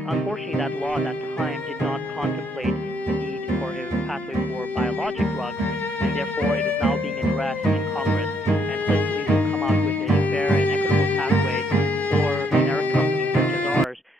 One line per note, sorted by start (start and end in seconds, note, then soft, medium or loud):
0.00 0.13 D#4 soft
0.11 0.19 C3 soft
0.11 0.20 D#3 soft
0.11 0.20 C4 soft
0.11 1.40 G4 medium
0.53 0.62 C3 soft
0.53 0.61 D#3 soft
0.53 0.61 C4 soft
0.95 1.05 C3 soft
0.95 1.04 D#3 soft
0.95 1.03 C4 soft
1.38 1.46 C3 soft
1.38 1.46 D#3 soft
1.38 1.46 C4 soft
1.38 1.81 A#4 medium
1.79 1.88 C3 soft
1.79 1.88 D#3 soft
1.79 1.87 C4 soft
1.79 2.66 G#4 medium
2.22 2.31 C3 soft
2.22 2.30 D#3 soft
2.22 2.30 C4 soft
2.64 2.72 D#2 medium
2.64 2.72 G3 medium
2.64 2.72 C4 soft
2.64 3.50 G4 medium
3.07 3.15 D#2 soft
3.07 3.15 G3 soft
3.07 3.15 C4 soft
3.48 3.57 D#2 medium
3.48 3.57 G3 soft
3.48 3.56 C4 soft
3.48 4.34 F4 medium
3.91 4.00 D#2 soft
3.91 4.00 G3 soft
3.91 3.99 C4 soft
4.34 4.42 D#2 medium
4.34 4.42 G3 soft
4.34 4.42 C4 soft
4.34 5.17 G4 medium
4.77 4.85 D#2 medium
4.77 4.85 G3 soft
4.77 4.85 C4 soft
5.18 5.27 D#2 medium
5.18 5.27 G3 medium
5.18 5.26 A#3 medium
5.18 6.44 A#4 medium
5.59 5.69 D#2 soft
5.59 5.68 G3 soft
5.59 5.67 A#3 soft
6.01 6.09 D#2 medium
6.01 6.09 G3 medium
6.01 6.09 A#3 soft
6.41 6.49 D#2 medium
6.41 6.50 G3 medium
6.41 6.50 A#3 medium
6.41 6.85 D5 medium
6.82 6.90 D#2 medium
6.82 6.90 G3 soft
6.82 6.91 A#3 medium
6.82 7.66 C5 medium
7.22 7.30 D#2 medium
7.22 7.31 G3 medium
7.22 7.32 A#3 soft
7.64 7.72 G2 medium
7.64 7.73 D#3 medium
7.64 7.73 A#3 medium
7.64 8.49 A#4 medium
8.06 8.14 G2 medium
8.06 8.14 D#3 medium
8.06 8.14 A#3 medium
8.46 8.54 G2 medium
8.46 8.55 D#3 medium
8.46 8.54 A#3 medium
8.46 9.31 G#4 medium
8.87 8.95 G2 medium
8.87 8.96 D#3 medium
8.87 8.96 A#3 medium
9.27 9.36 G2 medium
9.27 9.37 D#3 medium
9.27 9.35 A#3 medium
9.27 10.09 D#4 medium
9.69 9.77 G2 medium
9.69 9.77 D#3 medium
9.69 9.77 A#3 medium
10.08 10.16 G2 medium
10.08 10.17 D3 medium
10.08 10.17 A#3 medium
10.08 11.32 G4 loud
10.49 10.57 G2 medium
10.49 10.57 D3 medium
10.49 10.59 A#3 medium
10.90 10.98 G2 medium
10.90 10.98 D3 medium
10.90 10.99 A#3 medium
11.30 11.38 G2 medium
11.30 11.38 D3 medium
11.30 11.38 A#3 medium
11.30 11.73 A#4 loud
11.70 11.78 G2 medium
11.70 11.79 D3 medium
11.70 11.80 A#3 medium
11.70 12.52 G#4 medium
12.12 12.20 G2 medium
12.12 12.20 D3 medium
12.12 12.21 A#3 medium
12.52 12.60 C3 medium
12.52 12.60 D#3 medium
12.52 12.61 C4 medium
12.52 13.36 G4 loud
12.94 13.02 C3 medium
12.94 13.02 D#3 medium
12.94 13.02 C4 medium
13.34 13.42 C3 medium
13.34 13.42 D#3 medium
13.34 13.43 C4 medium
13.34 13.84 F4 loud
13.74 13.82 C3 medium
13.74 13.83 D#3 medium
13.74 13.84 C4 medium